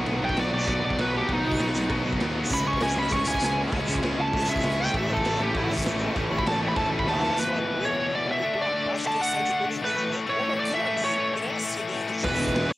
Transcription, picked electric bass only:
0.07 B1
0.22 B1
0.38 B1
0.52 B1
0.67 B1
0.84 B1
0.98 B1
1.29 B1
1.44 B1
1.59 B1
1.74 B1
1.90 B1
2.04 B1
2.20 D#2
2.51 C#2
2.65 C#2
2.81 C#2
2.95 C#2
3.12 C#2
3.27 C#2
3.42 C#2
3.73 C#2
3.88 C#2
4.02 C#2
4.18 C#2
4.33 C#2
4.48 C#2
4.63 C#2
4.94 A1
5.10 A1
5.25 A1
5.40 A1
5.55 A1
5.71 A1
5.85 A1
6.16 A1
6.31 A1
6.46 A1
6.62 A1
6.77 A1
6.92 A1
7.06 D#2
12.25 E1
12.40 E1
12.54 E1
12.69 E1

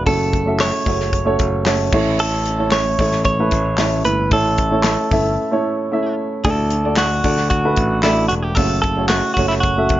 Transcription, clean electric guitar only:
0.07 A4
0.61 C#5
2.20 A4
2.72 C#5
3.25 C#5
4.05 B4
4.33 A4
6.45 A4
6.98 F#4
7.50 F#4
8.03 E4
8.28 F#4
8.42 G4
8.55 A4
8.82 A4
9.08 F#4
9.34 F#4
9.48 E4
9.60 F#4

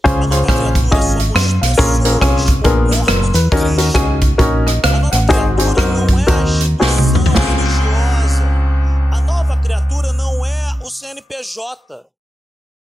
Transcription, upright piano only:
0.04 C#3 C#4 F4 G#4 C5
0.31 C#4 F4 G#4 C5
0.48 C#4 F4 G#4 C5
0.91 C#4 F4 G#4 D#5
1.34 C6
1.61 F5
1.77 A#2 C#4 F4 G#4 A#4
2.05 C#4 F4 G#4 A#4
2.21 C#4 F4 G#4 C#5
2.64 A#2 B3 D4 G#4 A#4
3.07 A#4
3.34 B4
3.52 D#3 C#4 D#4 F#4 A#4
3.78 C#4 D#4 F#4 A#4
3.94 C#4 D#4 F#4 G#4
4.38 C#4 D#4 F#4 A#4
4.66 D#5
4.83 F5
5.12 F#5
5.29 G#2 C4 D#4 F#4 G#4
5.58 C4 D#4 F#4 G#4
5.77 C4 D#4 F#4 A#4
6.27 C4 D#4 F#4 A#4
6.80 C4 D#4 F#4 G#4
7.34 C#2 C4 C#4 F4
7.38 G#4

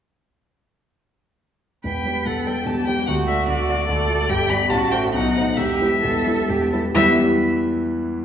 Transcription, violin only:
1.85 G5
2.26 F#5
2.47 G5
2.67 A5
2.86 G5
3.06 F#5
3.28 E5
3.48 D5
4.29 G5
4.49 B5
4.70 A5
4.91 G5
5.13 F#5
5.57 E5
6.95 E5

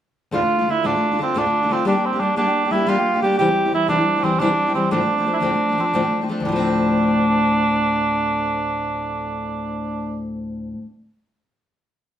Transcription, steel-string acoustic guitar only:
0.31 D2 A2 D3 A3 D4 F4
0.41 D3 A3 D4 F4
0.58 D3 A3 D4 F4
0.68 D3 A3 D4 F4
0.83 D2 A2 D3 A3 D4 F4
0.94 D3 A3 D4 F4
1.11 D3 A3 D4 F4
1.18 D3 A3 D4 F4
1.34 D2 A2 D3 A3 D4 F4
1.44 D3 A3 D4 F4
1.62 D3 A3 D4 F4
1.69 D3 A3 D4 F4
1.85 G3 A#3 D4 G4
1.94 A#3 D4 G4
2.13 A#3 D4 G4
2.20 G3 A#3 D4 G4
2.36 G3 A#3 D4 G4
2.46 A#3 D4 G4
2.65 A#3 D4 G4
2.71 G3 A#3 D4 G4
2.87 G3 A#3 D4 G4
2.98 A#3 D4 G4
3.14 A#3 D4 G4
3.22 G3 A#3 D4 G4
3.39 C3 E3 G3 C4 E4
3.48 G3 C4 E4
3.65 G3 C4 E4
3.72 E3 G3 C4 E4
3.88 C3 E3 G3 C4 E4
3.98 G3 C4 E4
4.16 G3 C4 E4
4.23 E3 G3 C4 E4
4.40 C3 E3 G3 C4 E4
4.49 G3 C4 E4
4.67 G3 C4 E4
4.74 E3 G3 C4 E4
4.91 D2 A2 F3 A3 C4 D4
5.01 F3 A3 C4 D4
5.17 F3 A3 C4 D4
5.25 F3 A3 C4 D4
5.40 D2 A2 F3 A3 C4 D4
5.51 F3 A3 C4 D4
5.69 F3 A3 C4 D4
5.78 F3 A3 C4 D4
5.93 D2 A2 F3 A3 C4 D4
6.02 F3 A3 C4 D4
6.21 F3 A3 C4 D4
6.28 F3 A3 C4 D4
6.40 D2
6.45 A2 F3
6.52 A3 C4
6.58 D4

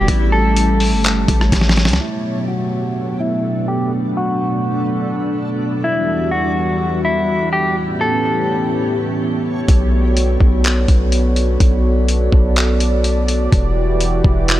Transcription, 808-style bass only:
0.08 A1
0.92 G1
1.28 A1
1.52 A1
1.88 C#2
9.68 B1
10.40 B1
10.88 B1
11.60 B1
12.32 B1
13.53 E1
14.24 E1

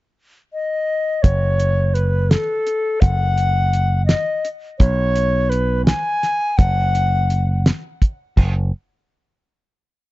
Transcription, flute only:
0.53 D#5
1.22 C#5
1.94 B4
2.30 A4
3.01 F#5
4.06 D#5
4.79 C#5
5.50 B4
5.86 G#5
6.58 F#5

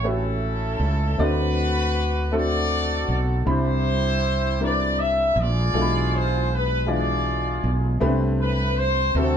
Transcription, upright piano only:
Already playing: A2 A3 C#4 F#4 G4 B4
0.04 A3 C#4 F#4 G4 B4
1.18 D3 A3 C4 D4 F#4 D5
2.32 A3 C4 D4 F#4 A4
3.45 C3 G3 C4 D4 E4 B5
4.60 G3 C4 D4 E4 A#4
4.68 B4
5.74 B2 E3 G#3 D4 F4 A4
5.82 B5
6.86 E3 G#3 D4 F4 D5
8.00 C3 A3 B3 D4 G4 B4
8.07 C4
9.15 C3 A3 C4 D4 F#4 B4
9.23 C5

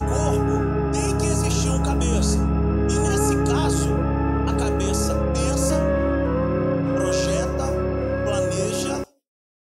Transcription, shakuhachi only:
0.03 G#4
2.30 G#4
3.97 C5
4.01 A4
4.55 G#4
5.09 C5 C#5
5.68 C#5
6.24 B4
6.35 C5
6.84 C5
6.97 C#5
7.98 C5
8.13 C#5

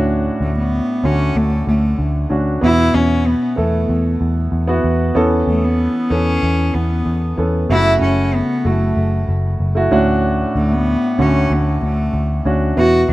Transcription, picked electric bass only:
Already playing: D2
0.41 D2
1.04 D2
1.36 D2
1.67 D2
1.99 D2
2.31 D2
2.63 E2
2.94 E2
3.58 E2
3.89 E2
4.21 E2
4.52 E2
4.84 E2
5.15 E2
5.47 E2
6.11 E2
6.43 E2
6.75 E2
7.06 E2
7.38 E2
7.70 F#1
8.01 F#1
8.65 F#1
8.97 F#1
9.29 F#1
9.60 F#1
9.92 D2
10.56 D2
11.19 D2
11.50 D2
11.82 D2
12.14 D2
12.45 D2
12.77 E2
13.09 E2

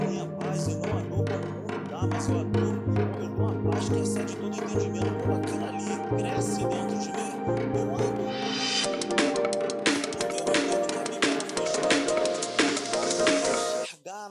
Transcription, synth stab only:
Already playing: D#3 D4 F4 G4 A#4
0.65 G#2 C4 D#4 F4 A#4
0.91 G#2 C4 D#4 F4 A#4
1.16 G#2 C4 D#4 F4 A#4
2.02 G#2 C4 D#4 F4 A#4
2.28 G#2 C4 D#4 F4 A#4
2.53 G#2 C4 D#4 F4 A#4
2.86 G#2 C4 D#4 F4 C5
2.95 G#2 C4 D#4 F4 G#4
3.38 G#2 C4 D#4 G4 G#4 A#4
3.64 G#2 C4 D#4 G4 G#4 A#4
3.88 G#2 C4 D#4 G4 G#4 A#4
4.74 G#2 C4 D#4 G4 G#4 A#4
5.00 G#2 C4 D#4 G4 G#4 A#4
5.25 G#2 C4 D#4 G4 G#4 A#4
6.11 A#2 D4 F4 G4 G#4 C5
6.37 A#2 D4 F4 G4 G#4 C5
6.61 A#2 D4 F4 G4 G#4 C5
7.47 A#2 D4 F4 G4 G#4 C5
7.73 A#2 D4 F4 G4 G#4 C5
7.97 A#2 D4 F4 G4 G#4 C5
8.83 F4 G4 A#4 D5
9.09 F4 G4 A#4 D5
9.34 F4 G4 A#4 D5
10.20 F4 G4 A#4 D5
10.46 F4 G4 A#4 D5
10.70 F4 G4 A#4 D5
11.56 F4 A#4 C5 D#5
11.82 F4 A#4 C5 D#5
12.06 F4 A#4 C5 D#5
12.92 F4 A#4 C5 D#5
13.18 F4 A#4 C5 D#5
13.43 F4 A#4 C5 D#5

